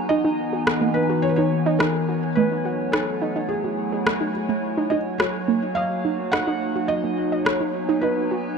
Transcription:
Already playing: F#3 B3 D#4 F#4 G#5 A#5
0.09 E3 D#4 D#5
0.25 D#4
0.53 F#4
0.67 cross-stick
0.81 A#3
0.94 B4
1.10 F#4 C#5
1.22 C#5
1.29 B4
1.36 D#4 C#5
1.66 D#4
1.79 D#4 A#4, cross-stick
2.09 F#4
2.35 F#3 A3 B4
2.65 F#4
2.75 A3
2.92 D#4 A4, cross-stick
3.22 D#4
3.36 D#4 E4
3.49 G#4
3.64 F#4
3.92 G#4
4.07 cross-stick
4.21 D#4
4.49 A3
4.63 F#3
4.77 D#4
4.90 D#4 D#5
5.06 D#4
5.18 A#3 F#4 C#5, cross-stick
5.48 A#3
5.65 F#4
5.75 D#5 F5
6.05 D#4
6.32 D#4 F#5, cross-stick
6.47 D#4
6.76 F#4
6.88 F#3 D#5
7.04 A#3
7.32 D#5
7.41 G#5
7.45 C#5, cross-stick
7.50 B3
7.60 D#4
7.89 D#4 A#5
8.01 D#4 B4
8.31 F#4

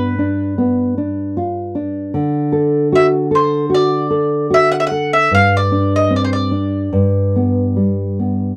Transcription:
Already playing: G2 B3 B4
0.19 D4
0.58 B3
0.98 D4
1.37 F4
1.75 D4
2.14 D3
2.52 A4
2.92 F#4 E5
3.31 A4
3.35 C5
3.70 F#4
3.74 D5
4.10 A4
4.50 F#4 E5
4.72 F#5
4.80 E5
4.87 F#5
4.91 A4
5.13 E5
5.31 G2 F5
5.57 D5
5.72 D4
5.96 D#5
6.11 C4
6.16 D5
6.24 C5
6.33 D5
6.51 D4
6.93 G2
7.36 B3
7.76 G3
8.19 B3

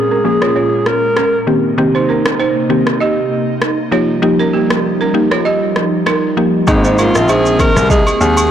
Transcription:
Already playing: A#2 G#3 C#4 G#4
0.11 C#4 A#4
0.24 F3 A#3 C#4 G#4
0.41 F4 C#5, cross-stick
0.56 F4 C#5
0.86 A#4, cross-stick
1.17 C#4 A#4, cross-stick
1.47 C3 D#3 A#3 C4 D#4 G4
1.78 D#3 A#3 C4 G4
1.95 D#4 C5
2.09 C#4 A#4
2.26 cross-stick
2.40 D#4 C5
2.69 D#3 A#3 C4 G4
2.87 cross-stick
3.00 G4 D#5
3.62 cross-stick
3.91 F3 G3 A#3 D#4 F4 G4 C#5
4.22 F3 A#3 D#4 G4
4.39 C#4 A#4
4.53 A#3 G4
4.70 cross-stick
5.01 C#4 A#4
5.14 F3 A#3 D#4 G4
5.31 F4 C#5, cross-stick
5.45 G4 D#5
5.76 cross-stick
6.06 D#4 A#4, cross-stick
6.37 F3 A#3 D#4 G4
6.67 G#1 D#3 G#3 A#3 C4 D#4 G#4, kick, high agogo, shaker
6.84 D#4 C5, shaker
6.98 C#4 F4 A#4, high agogo, shaker
7.15 A#1, cross-stick, shaker
7.29 D#4 G#4 C5, high agogo, low woodblock, shaker
7.46 shaker
7.59 D#3 A#3 C4 G#4 A#4, kick, high agogo, shaker
7.76 C2, cross-stick, shaker
7.90 G#4 D#5, kick, shaker
8.07 high agogo, shaker
8.21 D#2 G#4, shaker
8.37 high agogo, shaker

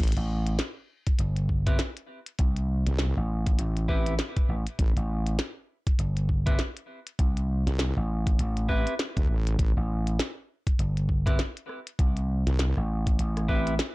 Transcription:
0.00 A1, closed hi-hat
0.08 closed hi-hat
0.12 closed hi-hat
0.16 A1, closed hi-hat
0.47 closed hi-hat
0.59 snare, closed hi-hat
1.07 kick, closed hi-hat
1.19 G1, closed hi-hat
1.36 closed hi-hat
1.49 kick
1.66 C4 E4 G4 B4, kick, closed hi-hat
1.79 snare, closed hi-hat
1.97 closed hi-hat
2.26 closed hi-hat
2.39 C2, kick, closed hi-hat
2.56 closed hi-hat
2.87 C2, snare, closed hi-hat
2.99 snare
3.17 A1
3.47 kick, closed hi-hat
3.59 A1, closed hi-hat
3.77 closed hi-hat
3.88 C4 E4 G4 B4, kick
4.06 closed hi-hat
4.19 snare, closed hi-hat
4.36 kick, closed hi-hat
4.49 A1
4.67 closed hi-hat
4.79 A1, kick, closed hi-hat
4.96 A1, closed hi-hat
5.27 closed hi-hat
5.39 snare, closed hi-hat
5.87 kick, closed hi-hat
5.99 G1, closed hi-hat
6.17 closed hi-hat
6.29 kick
6.46 C4 E4 G4 B4, kick, closed hi-hat
6.59 snare, closed hi-hat
6.77 closed hi-hat
7.07 closed hi-hat
7.19 C2, kick, closed hi-hat
7.37 closed hi-hat
7.67 C2, snare, closed hi-hat
7.79 snare, closed hi-hat
7.97 A1
8.27 kick, closed hi-hat
8.39 A1, closed hi-hat
8.57 closed hi-hat
8.69 C4 E4 G4 B4, kick
8.87 closed hi-hat
8.99 snare, closed hi-hat
9.17 D2, kick, closed hi-hat
9.29 A1
9.47 closed hi-hat
9.59 A1, kick, closed hi-hat
9.77 A1
10.07 closed hi-hat
10.19 snare, closed hi-hat
10.67 kick, closed hi-hat
10.79 G1, closed hi-hat
10.97 closed hi-hat
11.09 kick
11.26 C4 E4 G4 B4, kick, cross-stick, closed hi-hat
11.39 snare, closed hi-hat
11.57 closed hi-hat
11.69 cross-stick
11.87 closed hi-hat
11.99 C2, kick, closed hi-hat
12.17 closed hi-hat
12.47 C2, snare, closed hi-hat
12.59 snare, closed hi-hat
12.77 A1, cross-stick
13.07 kick, closed hi-hat
13.19 A1, closed hi-hat
13.37 cross-stick, closed hi-hat
13.48 C4 E4 G4 B4, kick
13.67 closed hi-hat
13.79 snare, closed hi-hat

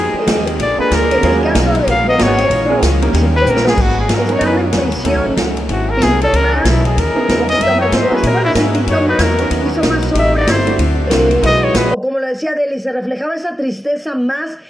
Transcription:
Already playing: F2 F3 G#3 D#4 G4 G#4
0.13 muted upright bass stroke
0.26 D#2 F3 G#3 C4 D#4 F4 G4, kick, snare, hi-hat pedal, ride
0.47 ride
0.58 A#1 A#2 D3 G#3 A#3 D4 F4 D5, kick, ride
0.78 G#3 A#3 D4 F4 G#4 B4, muted upright bass stroke
0.91 D2 A#2 G#3 D4 F4 A#4, kick, snare, hi-hat pedal, ride
1.11 ride
1.22 D#2 C#3 D#3 F#3 G#3 A#3 C#4 F4 F#4 G#4, kick, ride
1.54 B1 D#3 G#3 C#4 F#4, kick, snare, hi-hat pedal, ride
1.75 ride
1.87 A#1 D#3 G#3 C#4 F#4 F5, kick, ride
2.09 D#5
2.18 G#1 D#3 F#3 G#3 A#3 C#4 F4 F#4 G#4, kick, snare, hi-hat pedal, ride
2.23 C#5
2.38 ride
2.50 A#1 A#2 C#3 E3 G#3 A#3 C#4 E4, kick, ride
2.69 G#3 A#3 C#4 E4 G#4
2.81 C#2 A#2 E3 G#3 C#4, kick, snare, hi-hat pedal, ride
3.02 G3 A#3 C#4 D#4 A#4, ride
3.13 D#2 C#3 D#3 G3 A#3 C#4 D#4 G4, kick, ride
3.36 B4
3.45 A#1 D#3 A#3 C#4 G4, hi-hat pedal
3.50 A#4
3.57 snare
3.67 G#4, snare
3.76 G#1 G#2 C#3 F#3 B3 C#4 F#4 A#4, kick, crash
3.82 F#4
4.00 G#4
4.09 G#2 F#3 B3 C#4, kick, snare, hi-hat pedal, ride
4.14 A#4
4.28 F#3 B3 C#4 D#4 A#4, ride
4.33 C#5
4.40 F#2 G#2 F#3 B3 C#4, kick, ride
4.46 B4
4.72 E2 G#2 F#3 B3 C#4, kick, snare, hi-hat pedal, ride
4.83 D#2
4.92 B1, ride
5.04 D#2 D#3 F#3 A3 C#4 D#4 F#4 A4, kick, ride
5.15 C#2
5.26 A1
5.37 C#2 D#3 A3 C#4 F#4, kick, snare, hi-hat pedal, ride
5.57 ride
5.68 G#1 G#2 C3 F#3 G#3 C4 E4 F#4, kick, ride
5.90 A#4
6.00 C2 G#2 F#3 C4 D#4 E4 G#4 A#4, kick, snare, hi-hat pedal, ride
6.21 A4, ride
6.33 C#2 C#3 E3 B3 D#4 A#4 D#5, kick, ride
6.55 C#4
6.64 B1 C#3 E3 B3 D#4, kick, snare, hi-hat pedal, ride
6.68 E4
6.85 G#4, ride
6.96 D#2 C#3 E3 B3 D#4 A#4, kick, ride
7.15 B3 C#4 D#4 E4 G#4, muted upright bass stroke
7.28 E2 C#3 E3 B3 D#4, kick, snare, hi-hat pedal, ride
7.49 D#5, ride
7.59 F#2 F#3 G#3 A#3 E4 F#4 G#4 A#4 E5, kick, ride
7.81 C#5
7.91 G#2 F#3 A#3 E4 G#4 C5, kick, snare, hi-hat pedal, ride
8.11 A#3 C#4 E4 F#4 G#4 B4, muted upright bass stroke
8.23 A#2 F#3 A#3 E4 G#4 A#4, kick, ride
8.45 E4
8.55 G#2 F#3 A#3 C#4 E4 F#4 G#4, kick, snare, hi-hat pedal, ride
8.75 ride
8.87 F#2 B2 D#3 F#3 A#3 B3 D#4 C#5, kick, ride
9.08 B4
9.19 E2 B2 F#3 A#3 D#4 A#4, kick, snare, hi-hat pedal, ride
9.38 B3 C#4 D#4 F#4 A#4, ride
9.50 D#2 B2 F#3 A#3 D#4, kick, ride
9.82 B1 B2 F#3 A#3 D#4, kick, snare, hi-hat pedal, ride
10.02 ride
10.14 A1 A2 G3 A3 C4 E4 G4, kick, ride
10.19 E5
10.37 D5
10.46 G1 A2 G3 C4 E4, kick, snare, hi-hat pedal, ride
10.51 C5
10.66 A3 D4 E4 F#4 C5, ride
10.78 D2 D3 F#3 C4 D4 E4 F#4, kick, ride
11.10 C2 D3 F#3 A3 C4 D4 E4 F#4 C5, kick, snare, hi-hat pedal, ride
11.31 ride
11.42 B1 E3 G#3 D#4 E4 F#4 B4 D#5, kick, ride
11.46 D#5
11.64 C#5
11.74 A#1 E3 G#3 D#4 F#4 B4, kick, snare, hi-hat pedal, ride

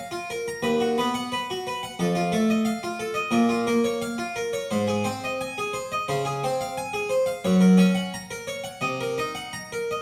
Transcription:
Already playing: F5
0.11 F4
0.30 A#4
0.48 A#5
0.63 D#2 B4
0.80 F#4
0.98 B3 B4
1.14 F#5
1.32 B4
1.50 F#4
1.67 B4
1.83 F#5
1.99 F2 A4
2.15 F4
2.32 A3 A4
2.50 D#5
2.65 F5
2.83 F4
3.00 A4
3.14 D#5
3.31 A#2 A#4
3.49 F4
3.67 A#3 A#4
3.84 C#5
4.02 F5
4.18 F4
4.36 A#4
4.53 C#5
4.71 G#2 C5
4.88 G#4
5.04 C4 C5
5.24 D#5
5.41 G#5
5.58 G#4
5.73 C5
5.92 D#5
6.08 C#3 C5
6.25 G#4
6.43 C4 C5
6.61 F5
6.77 G#5
6.93 G#4
7.09 C5
7.26 F5
7.44 F#2 C#5
7.61 A#4
7.77 C#4 C#5
7.95 F#5
8.14 A#5
8.31 A#4
8.47 C#5
8.64 F#5
8.81 C3 D#5
9.01 A#4
9.18 D#4 D#5
9.35 F#5
9.53 A#5
9.72 A#4
9.91 D#5

